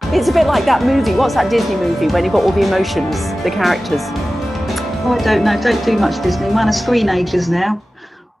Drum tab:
HH |o-o-o-o-o-o-o-o-|o-o-o-o-o-o-o-o-|o-o-o-o-o-o-o-o-|o-o-o-o-o-o-----|
SD |----o-------o---|----o-------o---|----o-------o---|----o-------o-oo|
BD |o--o--o-o-------|o--o--o-o-------|o--o--o-o-------|o--o--o-o-------|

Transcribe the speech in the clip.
It's a bit like that movie. What's that Disney movie when you got all the emotions, the characters? Oh, I don't know. Don't do much Disney. Mine are screenagers now.